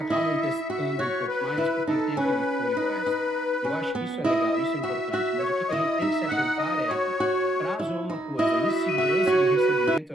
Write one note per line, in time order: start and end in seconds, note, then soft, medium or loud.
0.10 0.59 E4 medium
0.10 0.41 D#5 medium
0.40 0.68 E5 medium
0.70 0.94 F#4 medium
0.70 1.00 E5 medium
0.99 1.48 F#4 medium
0.99 1.26 C#5 medium
1.28 1.83 B4 medium
1.58 1.82 E4 medium
1.87 2.12 D#4 medium
1.87 2.18 A4 medium
2.17 2.66 C#4 medium
2.17 3.91 B4 medium
2.77 3.01 D#4 medium
3.06 3.55 D#4 medium
3.65 3.89 C#4 medium
3.95 4.20 B3 medium
4.24 4.74 E4 medium
4.24 4.55 D#5 medium
4.53 4.79 E5 medium
4.81 5.08 F#4 medium
4.81 5.09 E5 medium
5.10 5.63 F#4 medium
5.10 5.43 E5 medium
5.39 5.72 C#5 medium
5.69 5.97 E4 medium
5.69 5.98 D#5 medium
5.98 6.31 E5 medium
6.02 6.27 D#4 medium
6.29 6.81 D#4 medium
6.29 6.58 F#5 medium
6.58 6.91 D#5 medium
6.88 7.16 F#4 medium
6.88 7.75 C#5 medium
7.20 7.69 F#4 medium
7.79 8.04 E4 medium
8.10 8.34 D#4 medium
8.37 8.88 E4 medium
8.37 9.98 F#4 medium
8.37 8.69 D#5 medium
8.66 8.96 E5 medium
8.89 9.60 D#7 medium
8.97 9.23 F#4 medium
8.97 9.28 E5 medium
9.26 9.76 F#4 medium
9.26 9.54 C#5 medium
9.56 9.98 B4 medium
9.87 9.98 E4 medium